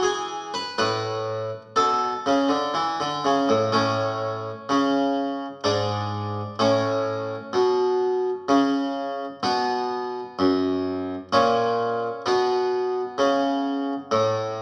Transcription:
0, 0, Header, 1, 2, 480
1, 0, Start_track
1, 0, Key_signature, 3, "major"
1, 0, Tempo, 980392
1, 375, Time_signature, 3, 2, 24, 8
1, 2292, Tempo, 947867
1, 5652, Tempo, 928793
1, 7356, End_track
2, 0, Start_track
2, 0, Title_t, "Harpsichord"
2, 0, Program_c, 0, 6
2, 0, Note_on_c, 0, 52, 66
2, 13, Note_on_c, 0, 68, 71
2, 244, Note_off_c, 0, 52, 0
2, 254, Note_off_c, 0, 68, 0
2, 264, Note_on_c, 0, 71, 73
2, 377, Note_off_c, 0, 71, 0
2, 383, Note_on_c, 0, 71, 89
2, 385, Note_on_c, 0, 45, 65
2, 730, Note_off_c, 0, 45, 0
2, 792, Note_off_c, 0, 71, 0
2, 862, Note_on_c, 0, 69, 60
2, 863, Note_on_c, 0, 47, 64
2, 1035, Note_off_c, 0, 47, 0
2, 1108, Note_on_c, 0, 49, 66
2, 1217, Note_off_c, 0, 49, 0
2, 1217, Note_on_c, 0, 50, 55
2, 1331, Note_off_c, 0, 50, 0
2, 1341, Note_on_c, 0, 52, 66
2, 1453, Note_off_c, 0, 52, 0
2, 1469, Note_on_c, 0, 50, 52
2, 1472, Note_off_c, 0, 69, 0
2, 1578, Note_off_c, 0, 50, 0
2, 1589, Note_on_c, 0, 49, 54
2, 1698, Note_off_c, 0, 49, 0
2, 1709, Note_on_c, 0, 45, 57
2, 1817, Note_off_c, 0, 45, 0
2, 1823, Note_on_c, 0, 45, 90
2, 1824, Note_on_c, 0, 61, 66
2, 2200, Note_off_c, 0, 45, 0
2, 2298, Note_on_c, 0, 49, 78
2, 2682, Note_off_c, 0, 49, 0
2, 2757, Note_off_c, 0, 61, 0
2, 2777, Note_on_c, 0, 62, 63
2, 2778, Note_on_c, 0, 44, 84
2, 3163, Note_off_c, 0, 44, 0
2, 3238, Note_off_c, 0, 62, 0
2, 3260, Note_on_c, 0, 45, 83
2, 3261, Note_on_c, 0, 61, 58
2, 3641, Note_off_c, 0, 45, 0
2, 3736, Note_on_c, 0, 47, 74
2, 4119, Note_off_c, 0, 47, 0
2, 4218, Note_on_c, 0, 49, 82
2, 4602, Note_off_c, 0, 49, 0
2, 4678, Note_off_c, 0, 61, 0
2, 4697, Note_on_c, 0, 47, 85
2, 4697, Note_on_c, 0, 59, 61
2, 5081, Note_off_c, 0, 47, 0
2, 5182, Note_on_c, 0, 42, 76
2, 5562, Note_off_c, 0, 42, 0
2, 5634, Note_off_c, 0, 59, 0
2, 5657, Note_on_c, 0, 46, 82
2, 5657, Note_on_c, 0, 61, 64
2, 6039, Note_off_c, 0, 46, 0
2, 6114, Note_off_c, 0, 61, 0
2, 6139, Note_on_c, 0, 59, 61
2, 6140, Note_on_c, 0, 47, 90
2, 6523, Note_off_c, 0, 47, 0
2, 6616, Note_on_c, 0, 49, 73
2, 7000, Note_off_c, 0, 49, 0
2, 7098, Note_on_c, 0, 45, 85
2, 7356, Note_off_c, 0, 45, 0
2, 7356, Note_off_c, 0, 59, 0
2, 7356, End_track
0, 0, End_of_file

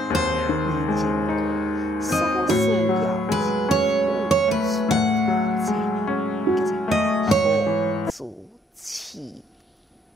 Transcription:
0, 0, Header, 1, 4, 480
1, 0, Start_track
1, 0, Tempo, 797872
1, 59, Time_signature, 6, 3, 24, 8
1, 4874, End_track
2, 0, Start_track
2, 0, Title_t, "Steel-string acoustic guitar"
2, 0, Program_c, 0, 25
2, 89, Note_on_c, 0, 72, 71
2, 1273, Note_off_c, 0, 72, 0
2, 1275, Note_on_c, 0, 75, 59
2, 1499, Note_off_c, 0, 75, 0
2, 1501, Note_on_c, 0, 73, 68
2, 1993, Note_off_c, 0, 73, 0
2, 1995, Note_on_c, 0, 71, 59
2, 2229, Note_off_c, 0, 71, 0
2, 2231, Note_on_c, 0, 73, 68
2, 2585, Note_off_c, 0, 73, 0
2, 2592, Note_on_c, 0, 73, 68
2, 2710, Note_off_c, 0, 73, 0
2, 2715, Note_on_c, 0, 71, 55
2, 2950, Note_off_c, 0, 71, 0
2, 2952, Note_on_c, 0, 78, 79
2, 4157, Note_off_c, 0, 78, 0
2, 4160, Note_on_c, 0, 75, 62
2, 4396, Note_off_c, 0, 75, 0
2, 4399, Note_on_c, 0, 73, 79
2, 4874, Note_off_c, 0, 73, 0
2, 4874, End_track
3, 0, Start_track
3, 0, Title_t, "Felt piano"
3, 0, Program_c, 1, 0
3, 1496, Note_on_c, 1, 66, 35
3, 2759, Note_off_c, 1, 66, 0
3, 3891, Note_on_c, 1, 66, 50
3, 4592, Note_off_c, 1, 66, 0
3, 4874, End_track
4, 0, Start_track
4, 0, Title_t, "Grand piano"
4, 0, Program_c, 2, 0
4, 0, Control_c, 2, 64, 127
4, 0, Note_on_c, 2, 51, 34
4, 0, Note_on_c, 2, 56, 40
4, 0, Note_on_c, 2, 60, 38
4, 0, Note_on_c, 2, 63, 43
4, 62, Note_on_c, 2, 39, 48
4, 276, Note_off_c, 2, 63, 0
4, 296, Note_off_c, 2, 51, 0
4, 296, Note_on_c, 2, 51, 31
4, 531, Note_off_c, 2, 56, 0
4, 531, Note_on_c, 2, 56, 41
4, 758, Note_off_c, 2, 60, 0
4, 773, Note_on_c, 2, 63, 41
4, 1234, Note_off_c, 2, 51, 0
4, 1257, Note_on_c, 2, 60, 37
4, 1473, Note_off_c, 2, 56, 0
4, 1476, Note_off_c, 2, 63, 0
4, 1478, Note_off_c, 2, 39, 0
4, 1492, Note_off_c, 2, 60, 0
4, 1502, Note_on_c, 2, 45, 47
4, 1509, Control_c, 2, 64, 0
4, 1614, Control_c, 2, 64, 127
4, 1738, Note_on_c, 2, 54, 36
4, 1978, Note_on_c, 2, 56, 42
4, 2218, Note_on_c, 2, 61, 41
4, 2676, Note_off_c, 2, 54, 0
4, 2695, Note_on_c, 2, 57, 38
4, 2916, Note_off_c, 2, 56, 0
4, 2918, Note_off_c, 2, 45, 0
4, 2940, Note_on_c, 2, 45, 47
4, 3156, Note_off_c, 2, 61, 0
4, 3175, Note_on_c, 2, 54, 35
4, 3415, Note_on_c, 2, 56, 39
4, 3635, Note_off_c, 2, 57, 0
4, 3654, Note_on_c, 2, 61, 40
4, 4115, Note_off_c, 2, 54, 0
4, 4138, Note_on_c, 2, 57, 42
4, 4354, Note_off_c, 2, 56, 0
4, 4356, Note_off_c, 2, 61, 0
4, 4357, Note_off_c, 2, 45, 0
4, 4373, Note_off_c, 2, 57, 0
4, 4376, Note_on_c, 2, 44, 49
4, 4388, Control_c, 2, 64, 0
4, 4495, Control_c, 2, 64, 127
4, 4612, Note_on_c, 2, 52, 36
4, 4855, Note_on_c, 2, 64, 40
4, 4874, Note_off_c, 2, 44, 0
4, 4874, Note_off_c, 2, 52, 0
4, 4874, Note_off_c, 2, 64, 0
4, 4874, End_track
0, 0, End_of_file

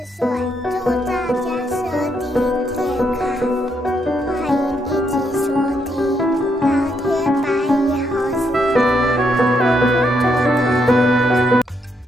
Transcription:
0, 0, Header, 1, 4, 480
1, 0, Start_track
1, 0, Key_signature, 2, "minor"
1, 0, Tempo, 426439
1, 247, Time_signature, 5, 2, 24, 8
1, 13076, End_track
2, 0, Start_track
2, 0, Title_t, "Oboe"
2, 0, Program_c, 0, 68
2, 9615, Note_on_c, 0, 76, 79
2, 9855, Note_on_c, 0, 74, 78
2, 9872, Note_off_c, 0, 76, 0
2, 10325, Note_off_c, 0, 74, 0
2, 10331, Note_on_c, 0, 73, 75
2, 10814, Note_on_c, 0, 71, 69
2, 10831, Note_off_c, 0, 73, 0
2, 11290, Note_on_c, 0, 74, 63
2, 11307, Note_off_c, 0, 71, 0
2, 11775, Note_on_c, 0, 69, 61
2, 11792, Note_off_c, 0, 74, 0
2, 12257, Note_on_c, 0, 71, 75
2, 12274, Note_off_c, 0, 69, 0
2, 13076, Note_off_c, 0, 71, 0
2, 13076, End_track
3, 0, Start_track
3, 0, Title_t, "Felt piano"
3, 0, Program_c, 1, 0
3, 243, Note_on_c, 1, 59, 52
3, 512, Note_off_c, 1, 59, 0
3, 726, Note_on_c, 1, 66, 47
3, 860, Note_off_c, 1, 66, 0
3, 968, Note_on_c, 1, 59, 49
3, 1102, Note_off_c, 1, 59, 0
3, 1206, Note_on_c, 1, 66, 52
3, 1341, Note_off_c, 1, 66, 0
3, 1450, Note_on_c, 1, 59, 47
3, 1718, Note_off_c, 1, 59, 0
3, 1928, Note_on_c, 1, 66, 46
3, 2063, Note_off_c, 1, 66, 0
3, 2170, Note_on_c, 1, 62, 52
3, 2305, Note_off_c, 1, 62, 0
3, 2410, Note_on_c, 1, 66, 42
3, 2545, Note_off_c, 1, 66, 0
3, 2650, Note_on_c, 1, 59, 57
3, 2919, Note_off_c, 1, 59, 0
3, 3126, Note_on_c, 1, 66, 47
3, 3262, Note_off_c, 1, 66, 0
3, 3368, Note_on_c, 1, 59, 51
3, 3504, Note_off_c, 1, 59, 0
3, 3607, Note_on_c, 1, 66, 52
3, 3743, Note_off_c, 1, 66, 0
3, 3843, Note_on_c, 1, 59, 48
3, 4114, Note_off_c, 1, 59, 0
3, 4332, Note_on_c, 1, 66, 54
3, 4467, Note_off_c, 1, 66, 0
3, 4568, Note_on_c, 1, 62, 57
3, 4704, Note_off_c, 1, 62, 0
3, 4810, Note_on_c, 1, 66, 42
3, 4945, Note_off_c, 1, 66, 0
3, 5050, Note_on_c, 1, 61, 60
3, 5319, Note_off_c, 1, 61, 0
3, 5533, Note_on_c, 1, 67, 50
3, 5667, Note_off_c, 1, 67, 0
3, 5772, Note_on_c, 1, 61, 46
3, 5906, Note_off_c, 1, 61, 0
3, 6010, Note_on_c, 1, 67, 54
3, 6145, Note_off_c, 1, 67, 0
3, 6253, Note_on_c, 1, 61, 48
3, 6521, Note_off_c, 1, 61, 0
3, 6730, Note_on_c, 1, 67, 47
3, 6865, Note_off_c, 1, 67, 0
3, 6972, Note_on_c, 1, 64, 58
3, 7106, Note_off_c, 1, 64, 0
3, 7210, Note_on_c, 1, 67, 43
3, 7345, Note_off_c, 1, 67, 0
3, 7449, Note_on_c, 1, 61, 61
3, 7718, Note_off_c, 1, 61, 0
3, 7930, Note_on_c, 1, 67, 50
3, 8064, Note_off_c, 1, 67, 0
3, 8171, Note_on_c, 1, 61, 57
3, 8305, Note_off_c, 1, 61, 0
3, 8409, Note_on_c, 1, 67, 56
3, 8544, Note_off_c, 1, 67, 0
3, 8654, Note_on_c, 1, 61, 53
3, 8920, Note_off_c, 1, 61, 0
3, 9130, Note_on_c, 1, 67, 48
3, 9264, Note_off_c, 1, 67, 0
3, 9373, Note_on_c, 1, 64, 54
3, 9506, Note_off_c, 1, 64, 0
3, 9615, Note_on_c, 1, 67, 49
3, 9747, Note_off_c, 1, 67, 0
3, 9852, Note_on_c, 1, 59, 67
3, 10119, Note_off_c, 1, 59, 0
3, 10326, Note_on_c, 1, 66, 48
3, 10460, Note_off_c, 1, 66, 0
3, 10568, Note_on_c, 1, 59, 54
3, 10702, Note_off_c, 1, 59, 0
3, 10805, Note_on_c, 1, 66, 51
3, 10939, Note_off_c, 1, 66, 0
3, 11046, Note_on_c, 1, 59, 53
3, 11314, Note_off_c, 1, 59, 0
3, 11527, Note_on_c, 1, 66, 53
3, 11661, Note_off_c, 1, 66, 0
3, 11765, Note_on_c, 1, 62, 59
3, 11899, Note_off_c, 1, 62, 0
3, 12001, Note_on_c, 1, 66, 48
3, 12136, Note_off_c, 1, 66, 0
3, 12243, Note_on_c, 1, 59, 62
3, 12511, Note_off_c, 1, 59, 0
3, 12721, Note_on_c, 1, 66, 59
3, 12855, Note_off_c, 1, 66, 0
3, 12959, Note_on_c, 1, 59, 53
3, 13076, Note_off_c, 1, 59, 0
3, 13076, End_track
4, 0, Start_track
4, 0, Title_t, "Cello"
4, 0, Program_c, 2, 42
4, 9851, Note_on_c, 2, 47, 49
4, 13076, Note_off_c, 2, 47, 0
4, 13076, End_track
0, 0, End_of_file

